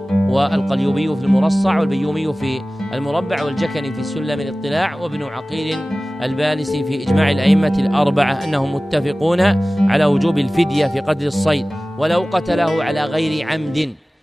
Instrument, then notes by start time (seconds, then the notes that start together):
nylon-string guitar
Already playing: A#3
0.09 G2
0.48 G3
0.87 A#3
1.26 G3
1.66 A#3
2.03 A4
2.40 A2
2.79 A3
3.19 A#3
3.37 C4
3.57 A3
3.97 C4
4.35 A4
4.73 A2
5.12 A3
5.51 A#3
5.71 C4
5.90 A3
6.30 C4
6.67 A4
7.06 G2 G3 A#3 F4 A#4
7.45 G3
7.83 F4
8.22 G4
8.41 A#4
8.62 F4
9.00 A#3
9.38 G2
9.77 G3
10.16 F4
10.54 G4
10.74 A#4
11.32 G2
11.70 A2
12.09 A3
12.48 D4
12.67 E4
12.88 C5
13.26 E4
13.65 C4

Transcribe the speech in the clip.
والقليوبي في المرصع والبيومي في المربع والجكني في سلم الاطلاع وابن عقيل البالسي في إجماع الأئمة الأربعة أنهم متفقون على وجوب الفدية في قتل الصيد ولو قتله على غير عمد